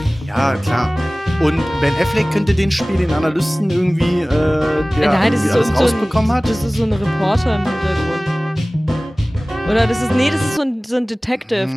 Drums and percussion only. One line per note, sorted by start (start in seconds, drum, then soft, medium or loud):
0.05 kick medium
0.05 closed hi-hat medium
0.05 shekere medium
0.36 snare medium
0.36 closed hi-hat medium
0.36 shekere soft
0.53 snare soft
0.66 closed hi-hat medium
0.66 shekere medium
0.83 closed hi-hat soft
0.96 snare soft
0.96 open hi-hat medium
0.96 shekere soft
1.26 closed hi-hat medium
1.26 shekere medium
1.43 closed hi-hat soft
1.56 kick medium
1.56 snare medium
1.56 closed hi-hat soft
1.56 shekere soft
1.74 closed hi-hat soft
1.86 closed hi-hat medium
1.86 shekere medium
2.04 kick medium
2.17 snare soft
2.17 closed hi-hat soft
2.17 shekere soft
2.35 closed hi-hat soft
2.47 kick medium
2.47 closed hi-hat medium
2.47 shekere medium
2.78 snare medium
2.78 closed hi-hat medium
2.78 shekere soft
2.95 snare soft
2.95 closed hi-hat soft
3.08 snare soft
3.08 closed hi-hat medium
3.08 shekere medium
3.39 closed hi-hat medium
3.39 shekere soft
3.70 closed hi-hat medium
3.70 shekere medium
4.00 kick medium
4.00 snare medium
4.00 closed hi-hat soft
4.00 shekere soft
4.30 kick medium
4.30 closed hi-hat medium
4.30 shekere medium
4.47 kick medium
4.61 snare soft
4.61 closed hi-hat soft
4.61 shekere soft
4.91 kick medium
4.91 closed hi-hat medium
4.91 shekere medium
5.09 snare soft
5.22 snare medium
5.22 closed hi-hat medium
5.22 shekere soft
5.52 closed hi-hat medium
5.52 shekere medium
5.69 closed hi-hat soft
5.83 snare soft
5.83 open hi-hat medium
5.83 shekere soft
6.13 closed hi-hat medium
6.13 shekere medium
6.30 closed hi-hat soft
6.43 kick medium
6.43 snare medium
6.43 closed hi-hat soft
6.43 shekere soft
6.59 closed hi-hat soft
6.73 closed hi-hat medium
6.73 shekere medium
6.90 kick medium
6.90 snare soft
7.04 closed hi-hat soft
7.04 shekere soft
7.20 closed hi-hat soft
7.34 kick medium
7.34 closed hi-hat medium
7.34 shekere medium
7.65 snare medium
7.65 closed hi-hat medium
7.65 shekere soft
7.81 closed hi-hat soft
7.95 closed hi-hat medium
7.95 shekere medium
8.26 closed hi-hat medium
8.26 shekere soft
8.56 closed hi-hat medium
8.56 shekere medium
8.88 kick medium
8.88 snare medium
8.88 closed hi-hat medium
8.88 shekere soft
9.18 kick medium
9.18 closed hi-hat medium
9.18 shekere medium
9.35 kick medium
9.35 snare soft
9.49 closed hi-hat soft
9.49 shekere soft
9.79 kick medium
9.79 snare soft
9.79 closed hi-hat medium
9.79 shekere medium
10.09 snare medium
10.09 closed hi-hat medium
10.09 shekere soft
10.27 snare soft
10.40 closed hi-hat medium
10.40 shekere medium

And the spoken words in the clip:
Ja, klar. Und Ben Affleck könnte den spielen, den Analysten irgendwie, äh, der Nein, irgendwie alles so rausbekommen so ein, hat. Das ist so ein Reporter im Hintergrund. Oder das ist, nee, das ist so ein, so ein Detective, mhm.